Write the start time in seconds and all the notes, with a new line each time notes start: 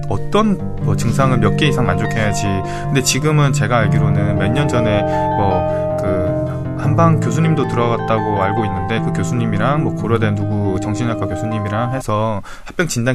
Already playing: G2 D3 D4 F4 G4 A#4 D5 F5
0.16 A#4
0.59 G2
0.81 D3
1.02 C4
1.23 F4
1.43 A#4
1.65 C5
1.85 F5
2.04 A#5
2.24 F5
2.46 C5
2.63 F4
2.83 D3
3.02 C4
3.22 D3
3.42 C4
3.61 D3
3.81 F2
3.99 C3
4.17 D#4
4.37 G4
4.56 A4
4.74 D#5
4.93 G5
5.13 A5
5.31 G5
5.51 D#5
5.70 G4
5.90 C3
6.07 D#4
6.27 C3
6.46 D#4
6.65 C3
6.83 A2
7.02 E3
7.23 C4
7.43 G4
7.63 A4
7.81 C5
7.99 G5
8.18 A5
8.36 G5
8.56 C5
8.76 G4
8.96 E3
9.16 C4
9.37 E3
9.55 C4
9.77 E3
9.99 G#2
10.21 D#3
10.41 D#4
10.64 G4
10.84 C5
11.09 D#5
11.30 G5
11.51 C6
11.73 G5
11.94 D#5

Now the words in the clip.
어, 떤뭐 증상을 몇개 이상 만족해야지. 근데 지금은 제가 알기로는 몇 년 전에 뭐그 한방 교수님도 들어갔다고 알고 있는데 그 교수님이랑 뭐 고려대 누구 정신학과 교수님이랑 해서 합병 진단